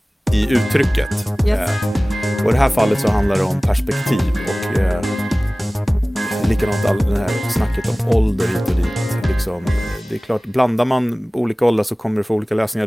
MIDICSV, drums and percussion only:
0, 0, Header, 1, 2, 480
1, 0, Start_track
1, 0, Key_signature, -4, "major"
1, 0, Tempo, 560748
1, 231, Time_signature, 4, 2, 24, 8
1, 10097, End_track
2, 0, Start_track
2, 0, Title_t, "Drums"
2, 232, Note_on_c, 9, 36, 120
2, 232, Note_on_c, 9, 42, 83
2, 234, Note_on_c, 9, 82, 55
2, 317, Note_off_c, 9, 42, 0
2, 318, Note_off_c, 9, 36, 0
2, 320, Note_off_c, 9, 82, 0
2, 364, Note_on_c, 9, 37, 73
2, 364, Note_on_c, 9, 42, 38
2, 366, Note_on_c, 9, 82, 31
2, 449, Note_off_c, 9, 37, 0
2, 449, Note_off_c, 9, 42, 0
2, 452, Note_off_c, 9, 82, 0
2, 472, Note_on_c, 9, 46, 112
2, 472, Note_on_c, 9, 63, 88
2, 557, Note_off_c, 9, 63, 0
2, 558, Note_off_c, 9, 46, 0
2, 605, Note_on_c, 9, 82, 65
2, 691, Note_off_c, 9, 82, 0
2, 712, Note_on_c, 9, 36, 121
2, 714, Note_on_c, 9, 42, 81
2, 715, Note_on_c, 9, 38, 122
2, 717, Note_on_c, 9, 82, 58
2, 797, Note_off_c, 9, 36, 0
2, 800, Note_off_c, 9, 38, 0
2, 800, Note_off_c, 9, 42, 0
2, 802, Note_off_c, 9, 82, 0
2, 848, Note_on_c, 9, 82, 32
2, 933, Note_off_c, 9, 82, 0
2, 951, Note_on_c, 9, 64, 73
2, 954, Note_on_c, 9, 37, 59
2, 954, Note_on_c, 9, 46, 107
2, 1036, Note_off_c, 9, 64, 0
2, 1039, Note_off_c, 9, 37, 0
2, 1039, Note_off_c, 9, 46, 0
2, 1084, Note_on_c, 9, 42, 39
2, 1087, Note_on_c, 9, 82, 66
2, 1170, Note_off_c, 9, 42, 0
2, 1172, Note_off_c, 9, 82, 0
2, 1192, Note_on_c, 9, 36, 122
2, 1192, Note_on_c, 9, 42, 87
2, 1194, Note_on_c, 9, 82, 55
2, 1278, Note_off_c, 9, 36, 0
2, 1278, Note_off_c, 9, 42, 0
2, 1280, Note_off_c, 9, 82, 0
2, 1319, Note_on_c, 9, 63, 68
2, 1324, Note_on_c, 9, 82, 34
2, 1404, Note_off_c, 9, 63, 0
2, 1409, Note_off_c, 9, 82, 0
2, 1430, Note_on_c, 9, 46, 110
2, 1515, Note_off_c, 9, 46, 0
2, 1562, Note_on_c, 9, 46, 64
2, 1564, Note_on_c, 9, 82, 70
2, 1647, Note_off_c, 9, 46, 0
2, 1650, Note_off_c, 9, 82, 0
2, 1671, Note_on_c, 9, 42, 81
2, 1672, Note_on_c, 9, 36, 117
2, 1672, Note_on_c, 9, 38, 119
2, 1674, Note_on_c, 9, 82, 54
2, 1757, Note_off_c, 9, 36, 0
2, 1757, Note_off_c, 9, 38, 0
2, 1757, Note_off_c, 9, 42, 0
2, 1759, Note_off_c, 9, 82, 0
2, 1798, Note_on_c, 9, 64, 86
2, 1801, Note_on_c, 9, 42, 58
2, 1804, Note_on_c, 9, 82, 36
2, 1884, Note_off_c, 9, 64, 0
2, 1887, Note_off_c, 9, 42, 0
2, 1889, Note_off_c, 9, 82, 0
2, 1911, Note_on_c, 9, 46, 102
2, 1997, Note_off_c, 9, 46, 0
2, 2042, Note_on_c, 9, 37, 74
2, 2042, Note_on_c, 9, 42, 54
2, 2044, Note_on_c, 9, 82, 67
2, 2128, Note_off_c, 9, 37, 0
2, 2128, Note_off_c, 9, 42, 0
2, 2130, Note_off_c, 9, 82, 0
2, 2151, Note_on_c, 9, 36, 124
2, 2152, Note_on_c, 9, 42, 76
2, 2154, Note_on_c, 9, 82, 54
2, 2237, Note_off_c, 9, 36, 0
2, 2237, Note_off_c, 9, 42, 0
2, 2240, Note_off_c, 9, 82, 0
2, 2284, Note_on_c, 9, 37, 73
2, 2284, Note_on_c, 9, 42, 37
2, 2286, Note_on_c, 9, 82, 32
2, 2370, Note_off_c, 9, 37, 0
2, 2370, Note_off_c, 9, 42, 0
2, 2372, Note_off_c, 9, 82, 0
2, 2387, Note_on_c, 9, 63, 80
2, 2390, Note_on_c, 9, 46, 113
2, 2472, Note_off_c, 9, 63, 0
2, 2476, Note_off_c, 9, 46, 0
2, 2523, Note_on_c, 9, 82, 66
2, 2609, Note_off_c, 9, 82, 0
2, 2629, Note_on_c, 9, 38, 126
2, 2629, Note_on_c, 9, 42, 83
2, 2631, Note_on_c, 9, 36, 124
2, 2631, Note_on_c, 9, 82, 52
2, 2714, Note_off_c, 9, 42, 0
2, 2715, Note_off_c, 9, 38, 0
2, 2717, Note_off_c, 9, 36, 0
2, 2717, Note_off_c, 9, 82, 0
2, 2763, Note_on_c, 9, 82, 32
2, 2849, Note_off_c, 9, 82, 0
2, 2868, Note_on_c, 9, 46, 113
2, 2869, Note_on_c, 9, 64, 75
2, 2954, Note_off_c, 9, 46, 0
2, 2954, Note_off_c, 9, 64, 0
2, 2999, Note_on_c, 9, 42, 39
2, 3002, Note_on_c, 9, 82, 66
2, 3085, Note_off_c, 9, 42, 0
2, 3087, Note_off_c, 9, 82, 0
2, 3108, Note_on_c, 9, 42, 80
2, 3110, Note_on_c, 9, 82, 56
2, 3111, Note_on_c, 9, 36, 123
2, 3193, Note_off_c, 9, 42, 0
2, 3196, Note_off_c, 9, 82, 0
2, 3197, Note_off_c, 9, 36, 0
2, 3236, Note_on_c, 9, 63, 71
2, 3242, Note_on_c, 9, 82, 33
2, 3322, Note_off_c, 9, 63, 0
2, 3328, Note_off_c, 9, 82, 0
2, 3348, Note_on_c, 9, 46, 113
2, 3434, Note_off_c, 9, 46, 0
2, 3483, Note_on_c, 9, 82, 68
2, 3569, Note_off_c, 9, 82, 0
2, 3587, Note_on_c, 9, 38, 124
2, 3587, Note_on_c, 9, 42, 76
2, 3590, Note_on_c, 9, 82, 52
2, 3592, Note_on_c, 9, 36, 121
2, 3673, Note_off_c, 9, 38, 0
2, 3673, Note_off_c, 9, 42, 0
2, 3675, Note_off_c, 9, 82, 0
2, 3677, Note_off_c, 9, 36, 0
2, 3718, Note_on_c, 9, 64, 77
2, 3720, Note_on_c, 9, 42, 53
2, 3722, Note_on_c, 9, 82, 34
2, 3804, Note_off_c, 9, 64, 0
2, 3806, Note_off_c, 9, 42, 0
2, 3808, Note_off_c, 9, 82, 0
2, 3828, Note_on_c, 9, 46, 113
2, 3913, Note_off_c, 9, 46, 0
2, 3960, Note_on_c, 9, 42, 53
2, 3962, Note_on_c, 9, 82, 65
2, 4045, Note_off_c, 9, 42, 0
2, 4048, Note_off_c, 9, 82, 0
2, 4069, Note_on_c, 9, 42, 77
2, 4071, Note_on_c, 9, 36, 127
2, 4072, Note_on_c, 9, 82, 54
2, 4155, Note_off_c, 9, 42, 0
2, 4157, Note_off_c, 9, 36, 0
2, 4157, Note_off_c, 9, 82, 0
2, 4199, Note_on_c, 9, 37, 76
2, 4199, Note_on_c, 9, 42, 37
2, 4202, Note_on_c, 9, 82, 31
2, 4285, Note_off_c, 9, 37, 0
2, 4285, Note_off_c, 9, 42, 0
2, 4287, Note_off_c, 9, 82, 0
2, 4303, Note_on_c, 9, 63, 95
2, 4308, Note_on_c, 9, 46, 113
2, 4389, Note_off_c, 9, 63, 0
2, 4393, Note_off_c, 9, 46, 0
2, 4441, Note_on_c, 9, 82, 62
2, 4526, Note_off_c, 9, 82, 0
2, 4548, Note_on_c, 9, 38, 120
2, 4548, Note_on_c, 9, 42, 78
2, 4550, Note_on_c, 9, 82, 53
2, 4551, Note_on_c, 9, 36, 127
2, 4634, Note_off_c, 9, 38, 0
2, 4634, Note_off_c, 9, 42, 0
2, 4636, Note_off_c, 9, 36, 0
2, 4636, Note_off_c, 9, 82, 0
2, 4680, Note_on_c, 9, 82, 33
2, 4766, Note_off_c, 9, 82, 0
2, 4789, Note_on_c, 9, 37, 61
2, 4789, Note_on_c, 9, 46, 113
2, 4794, Note_on_c, 9, 64, 88
2, 4875, Note_off_c, 9, 37, 0
2, 4875, Note_off_c, 9, 46, 0
2, 4879, Note_off_c, 9, 64, 0
2, 4923, Note_on_c, 9, 42, 37
2, 4925, Note_on_c, 9, 82, 64
2, 5008, Note_off_c, 9, 42, 0
2, 5011, Note_off_c, 9, 82, 0
2, 5031, Note_on_c, 9, 36, 122
2, 5031, Note_on_c, 9, 42, 77
2, 5033, Note_on_c, 9, 82, 54
2, 5116, Note_off_c, 9, 36, 0
2, 5116, Note_off_c, 9, 42, 0
2, 5119, Note_off_c, 9, 82, 0
2, 5160, Note_on_c, 9, 63, 65
2, 5167, Note_on_c, 9, 82, 33
2, 5246, Note_off_c, 9, 63, 0
2, 5252, Note_off_c, 9, 82, 0
2, 5272, Note_on_c, 9, 46, 120
2, 5357, Note_off_c, 9, 46, 0
2, 5404, Note_on_c, 9, 46, 70
2, 5406, Note_on_c, 9, 82, 65
2, 5489, Note_off_c, 9, 46, 0
2, 5492, Note_off_c, 9, 82, 0
2, 5511, Note_on_c, 9, 36, 124
2, 5514, Note_on_c, 9, 38, 121
2, 5514, Note_on_c, 9, 42, 80
2, 5516, Note_on_c, 9, 82, 54
2, 5597, Note_off_c, 9, 36, 0
2, 5600, Note_off_c, 9, 38, 0
2, 5600, Note_off_c, 9, 42, 0
2, 5602, Note_off_c, 9, 82, 0
2, 5641, Note_on_c, 9, 64, 87
2, 5645, Note_on_c, 9, 42, 51
2, 5647, Note_on_c, 9, 82, 34
2, 5726, Note_off_c, 9, 64, 0
2, 5730, Note_off_c, 9, 42, 0
2, 5733, Note_off_c, 9, 82, 0
2, 5754, Note_on_c, 9, 46, 111
2, 5839, Note_off_c, 9, 46, 0
2, 5884, Note_on_c, 9, 37, 82
2, 5884, Note_on_c, 9, 42, 52
2, 5886, Note_on_c, 9, 82, 63
2, 5969, Note_off_c, 9, 37, 0
2, 5969, Note_off_c, 9, 42, 0
2, 5972, Note_off_c, 9, 82, 0
2, 5991, Note_on_c, 9, 36, 126
2, 5992, Note_on_c, 9, 42, 77
2, 5995, Note_on_c, 9, 82, 54
2, 6077, Note_off_c, 9, 36, 0
2, 6078, Note_off_c, 9, 42, 0
2, 6080, Note_off_c, 9, 82, 0
2, 6126, Note_on_c, 9, 37, 79
2, 6126, Note_on_c, 9, 42, 34
2, 6128, Note_on_c, 9, 82, 33
2, 6211, Note_off_c, 9, 37, 0
2, 6211, Note_off_c, 9, 42, 0
2, 6214, Note_off_c, 9, 82, 0
2, 6227, Note_on_c, 9, 63, 80
2, 6232, Note_on_c, 9, 46, 113
2, 6312, Note_off_c, 9, 63, 0
2, 6318, Note_off_c, 9, 46, 0
2, 6366, Note_on_c, 9, 82, 63
2, 6451, Note_off_c, 9, 82, 0
2, 6471, Note_on_c, 9, 36, 127
2, 6475, Note_on_c, 9, 38, 119
2, 6475, Note_on_c, 9, 42, 77
2, 6477, Note_on_c, 9, 82, 57
2, 6556, Note_off_c, 9, 36, 0
2, 6560, Note_off_c, 9, 42, 0
2, 6561, Note_off_c, 9, 38, 0
2, 6563, Note_off_c, 9, 82, 0
2, 6608, Note_on_c, 9, 82, 31
2, 6693, Note_off_c, 9, 82, 0
2, 6712, Note_on_c, 9, 46, 109
2, 6715, Note_on_c, 9, 64, 82
2, 6798, Note_off_c, 9, 46, 0
2, 6801, Note_off_c, 9, 64, 0
2, 6844, Note_on_c, 9, 42, 36
2, 6846, Note_on_c, 9, 82, 67
2, 6929, Note_off_c, 9, 42, 0
2, 6932, Note_off_c, 9, 82, 0
2, 6950, Note_on_c, 9, 36, 121
2, 6953, Note_on_c, 9, 42, 77
2, 6955, Note_on_c, 9, 82, 55
2, 7036, Note_off_c, 9, 36, 0
2, 7038, Note_off_c, 9, 42, 0
2, 7041, Note_off_c, 9, 82, 0
2, 7079, Note_on_c, 9, 63, 68
2, 7085, Note_on_c, 9, 82, 34
2, 7164, Note_off_c, 9, 63, 0
2, 7171, Note_off_c, 9, 82, 0
2, 7191, Note_on_c, 9, 46, 109
2, 7276, Note_off_c, 9, 46, 0
2, 7322, Note_on_c, 9, 82, 72
2, 7408, Note_off_c, 9, 82, 0
2, 7430, Note_on_c, 9, 36, 123
2, 7430, Note_on_c, 9, 42, 72
2, 7431, Note_on_c, 9, 38, 121
2, 7433, Note_on_c, 9, 82, 54
2, 7516, Note_off_c, 9, 36, 0
2, 7516, Note_off_c, 9, 38, 0
2, 7516, Note_off_c, 9, 42, 0
2, 7518, Note_off_c, 9, 82, 0
2, 7561, Note_on_c, 9, 42, 55
2, 7563, Note_on_c, 9, 64, 90
2, 7563, Note_on_c, 9, 82, 35
2, 7646, Note_off_c, 9, 42, 0
2, 7648, Note_off_c, 9, 64, 0
2, 7649, Note_off_c, 9, 82, 0
2, 7671, Note_on_c, 9, 46, 107
2, 7757, Note_off_c, 9, 46, 0
2, 7801, Note_on_c, 9, 42, 51
2, 7803, Note_on_c, 9, 82, 65
2, 7886, Note_off_c, 9, 42, 0
2, 7889, Note_off_c, 9, 82, 0
2, 7909, Note_on_c, 9, 38, 81
2, 7910, Note_on_c, 9, 36, 118
2, 7994, Note_off_c, 9, 38, 0
2, 7995, Note_off_c, 9, 36, 0
2, 8278, Note_on_c, 9, 49, 86
2, 8280, Note_on_c, 9, 36, 111
2, 8364, Note_off_c, 9, 49, 0
2, 8365, Note_off_c, 9, 36, 0
2, 10097, End_track
0, 0, End_of_file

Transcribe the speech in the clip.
i uttrycket. Yes. Eh, och i det här fallet så handlar det om perspektiv och eh, likadant all det här snacket om ålder hit och dit. Liksom, eh, det är klart, blandar man olika åldrar så kommer det få olika lösningar.